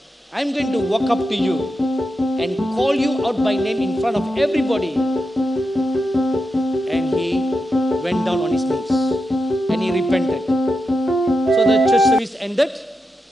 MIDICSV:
0, 0, Header, 1, 3, 480
1, 0, Start_track
1, 0, Key_signature, 0, "minor"
1, 0, Tempo, 395517
1, 727, Time_signature, 7, 2, 24, 8
1, 14788, End_track
2, 0, Start_track
2, 0, Title_t, "Flute"
2, 0, Program_c, 0, 73
2, 13913, Note_on_c, 0, 76, 61
2, 14393, Note_on_c, 0, 79, 73
2, 14411, Note_off_c, 0, 76, 0
2, 14788, Note_off_c, 0, 79, 0
2, 14788, End_track
3, 0, Start_track
3, 0, Title_t, "Felt piano"
3, 0, Program_c, 1, 0
3, 724, Note_on_c, 1, 60, 50
3, 926, Note_off_c, 1, 60, 0
3, 959, Note_on_c, 1, 67, 47
3, 1163, Note_off_c, 1, 67, 0
3, 1214, Note_on_c, 1, 60, 46
3, 1412, Note_off_c, 1, 60, 0
3, 1442, Note_on_c, 1, 67, 46
3, 1645, Note_off_c, 1, 67, 0
3, 1685, Note_on_c, 1, 60, 49
3, 1887, Note_off_c, 1, 60, 0
3, 1933, Note_on_c, 1, 69, 44
3, 2132, Note_off_c, 1, 69, 0
3, 2174, Note_on_c, 1, 60, 48
3, 2373, Note_off_c, 1, 60, 0
3, 2408, Note_on_c, 1, 69, 46
3, 2610, Note_off_c, 1, 69, 0
3, 2652, Note_on_c, 1, 60, 50
3, 2853, Note_off_c, 1, 60, 0
3, 2893, Note_on_c, 1, 67, 43
3, 3093, Note_off_c, 1, 67, 0
3, 3136, Note_on_c, 1, 57, 45
3, 3335, Note_off_c, 1, 57, 0
3, 3377, Note_on_c, 1, 67, 47
3, 3576, Note_off_c, 1, 67, 0
3, 3619, Note_on_c, 1, 60, 49
3, 3818, Note_off_c, 1, 60, 0
3, 3865, Note_on_c, 1, 69, 48
3, 4061, Note_off_c, 1, 69, 0
3, 4097, Note_on_c, 1, 60, 55
3, 4297, Note_off_c, 1, 60, 0
3, 4346, Note_on_c, 1, 67, 51
3, 4542, Note_off_c, 1, 67, 0
3, 4586, Note_on_c, 1, 60, 43
3, 4782, Note_off_c, 1, 60, 0
3, 4817, Note_on_c, 1, 67, 48
3, 5017, Note_off_c, 1, 67, 0
3, 5048, Note_on_c, 1, 57, 47
3, 5252, Note_off_c, 1, 57, 0
3, 5295, Note_on_c, 1, 67, 44
3, 5496, Note_off_c, 1, 67, 0
3, 5531, Note_on_c, 1, 60, 47
3, 5734, Note_off_c, 1, 60, 0
3, 5777, Note_on_c, 1, 69, 41
3, 5977, Note_off_c, 1, 69, 0
3, 6016, Note_on_c, 1, 60, 55
3, 6217, Note_off_c, 1, 60, 0
3, 6258, Note_on_c, 1, 69, 46
3, 6458, Note_off_c, 1, 69, 0
3, 6506, Note_on_c, 1, 60, 52
3, 6702, Note_off_c, 1, 60, 0
3, 6746, Note_on_c, 1, 67, 50
3, 6943, Note_off_c, 1, 67, 0
3, 6983, Note_on_c, 1, 60, 53
3, 7181, Note_off_c, 1, 60, 0
3, 7216, Note_on_c, 1, 67, 54
3, 7417, Note_off_c, 1, 67, 0
3, 7454, Note_on_c, 1, 60, 60
3, 7656, Note_off_c, 1, 60, 0
3, 7690, Note_on_c, 1, 69, 46
3, 7893, Note_off_c, 1, 69, 0
3, 7934, Note_on_c, 1, 60, 50
3, 8135, Note_off_c, 1, 60, 0
3, 8173, Note_on_c, 1, 67, 46
3, 8374, Note_off_c, 1, 67, 0
3, 8407, Note_on_c, 1, 60, 49
3, 8611, Note_off_c, 1, 60, 0
3, 8646, Note_on_c, 1, 69, 48
3, 8850, Note_off_c, 1, 69, 0
3, 8882, Note_on_c, 1, 60, 50
3, 9087, Note_off_c, 1, 60, 0
3, 9130, Note_on_c, 1, 69, 46
3, 9332, Note_off_c, 1, 69, 0
3, 9369, Note_on_c, 1, 60, 59
3, 9571, Note_off_c, 1, 60, 0
3, 9600, Note_on_c, 1, 69, 53
3, 9806, Note_off_c, 1, 69, 0
3, 9850, Note_on_c, 1, 57, 53
3, 10051, Note_off_c, 1, 57, 0
3, 10092, Note_on_c, 1, 65, 49
3, 10293, Note_off_c, 1, 65, 0
3, 10327, Note_on_c, 1, 60, 52
3, 10529, Note_off_c, 1, 60, 0
3, 10561, Note_on_c, 1, 69, 56
3, 10765, Note_off_c, 1, 69, 0
3, 10798, Note_on_c, 1, 60, 64
3, 11004, Note_off_c, 1, 60, 0
3, 11055, Note_on_c, 1, 69, 45
3, 11253, Note_off_c, 1, 69, 0
3, 11290, Note_on_c, 1, 60, 49
3, 11490, Note_off_c, 1, 60, 0
3, 11530, Note_on_c, 1, 67, 51
3, 11730, Note_off_c, 1, 67, 0
3, 11761, Note_on_c, 1, 57, 50
3, 11964, Note_off_c, 1, 57, 0
3, 11998, Note_on_c, 1, 65, 52
3, 12202, Note_off_c, 1, 65, 0
3, 12245, Note_on_c, 1, 60, 54
3, 12446, Note_off_c, 1, 60, 0
3, 12484, Note_on_c, 1, 69, 50
3, 12685, Note_off_c, 1, 69, 0
3, 12720, Note_on_c, 1, 60, 60
3, 12922, Note_off_c, 1, 60, 0
3, 12957, Note_on_c, 1, 69, 54
3, 13160, Note_off_c, 1, 69, 0
3, 13208, Note_on_c, 1, 60, 51
3, 13406, Note_off_c, 1, 60, 0
3, 13441, Note_on_c, 1, 65, 58
3, 13642, Note_off_c, 1, 65, 0
3, 13680, Note_on_c, 1, 60, 54
3, 13881, Note_off_c, 1, 60, 0
3, 13922, Note_on_c, 1, 67, 62
3, 14121, Note_off_c, 1, 67, 0
3, 14147, Note_on_c, 1, 60, 70
3, 14351, Note_off_c, 1, 60, 0
3, 14383, Note_on_c, 1, 67, 59
3, 14589, Note_off_c, 1, 67, 0
3, 14624, Note_on_c, 1, 60, 50
3, 14788, Note_off_c, 1, 60, 0
3, 14788, End_track
0, 0, End_of_file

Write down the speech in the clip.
I'm going to walk up to you and call you out by name in front of everybody. And he went down on his knees and he repented. So the church service ended,